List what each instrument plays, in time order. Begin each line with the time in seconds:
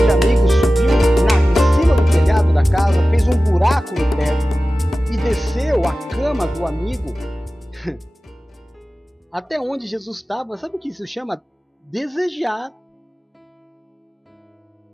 Already playing: sub bass A#1, hollow-body jazz guitar G3 D4 F4, analog synth pad G3 A#3 C4, harp G4 A#4 D5 F5, vibraphone A#4
0.00 hollow-body jazz guitar A#4
0.10 kick, open hi-hat, shaker
0.22 finger snap, open hi-hat, high bongo, shaker
0.36 open hi-hat
0.49 sub bass D2, harp G4, shaker
0.63 sub bass A#1, kick, open hi-hat, high bongo, shaker
0.76 harp A#4, open hi-hat, shaker
0.88 hollow-body jazz guitar G3 D4 F4 A#4
1.00 hollow-body jazz guitar G3 D4 F4 A#4, harp A#5, kick, open hi-hat, shaker
1.17 open hi-hat, high bongo, shaker
1.30 sub bass D2, harp A#4, finger snap, open hi-hat, shaker
1.45 sub bass G1
1.55 sub bass D2, hollow-body jazz guitar G3 D4 F4 C5, harp A#4, open hi-hat, high bongo, shaker
1.72 shaker
1.82 sub bass D#2, hollow-body jazz guitar G3 C4 D#4 A#4, synth texture A4 A5, kick, shaker
1.98 high bongo
2.07 hollow-body jazz guitar G3 C4
2.12 hollow-body jazz guitar D#4 A#4, shaker
2.24 kick, shaker
2.37 high bongo, shaker
2.63 sub bass G2, kick, shaker
2.78 sub bass D#2, high bongo, shaker
2.87 hollow-body jazz guitar G3 C4
2.91 hollow-body jazz guitar D#4 A#4, shaker
3.17 kick, shaker
3.32 high bongo, shaker
3.45 shaker
3.71 high bongo, shaker
3.87 shaker
3.96 sub bass C2, hollow-body jazz guitar D#3 C4 D4 A#4, kick, shaker
4.12 high bongo
4.21 hollow-body jazz guitar D#3 C4
4.25 hollow-body jazz guitar D4 A#4, shaker
4.40 shaker
4.51 high bongo, shaker
4.78 sub bass F2, shaker
4.92 sub bass C2, kick, high bongo, shaker
5.06 shaker
5.18 hollow-body jazz guitar D#3 C4 D4 A#4
5.30 hollow-body jazz guitar D#3 C4 D4 A#4, kick, shaker
5.47 high bongo, shaker
5.60 shaker
5.83 hollow-body jazz guitar D#3 C4 D4 C5, high bongo, shaker
6.01 shaker
6.10 sub bass A#1, hollow-body jazz guitar G3 D4 F4 A#4, kick
6.14 shaker
6.35 hollow-body jazz guitar G3 D4
6.39 hollow-body jazz guitar F4 A#4, shaker
6.53 kick, shaker
6.67 shaker
6.92 sub bass D2, kick, shaker
7.06 sub bass A#1, shaker
7.15 hollow-body jazz guitar G3 D4
7.20 hollow-body jazz guitar F4 A#4, shaker
7.46 kick, shaker
7.61 shaker
7.74 shaker
8.00 shaker
8.15 shaker
8.24 sub bass A#1, hollow-body jazz guitar G3 D4 F4 A#4, kick, shaker
8.49 hollow-body jazz guitar G3 D4
8.54 hollow-body jazz guitar F4 A#4, shaker
8.68 shaker
8.81 shaker
9.07 sub bass D2, shaker
9.20 sub bass A#1, kick, shaker
9.35 shaker
9.46 hollow-body jazz guitar G3 D4 F4 A#4
9.60 kick, shaker
9.73 hollow-body jazz guitar G3 D4 F4 A#4, shaker
9.87 sub bass D2, shaker
10.02 sub bass G1
10.14 sub bass D2, shaker
10.27 hollow-body jazz guitar G3 D4 F4 A#4, shaker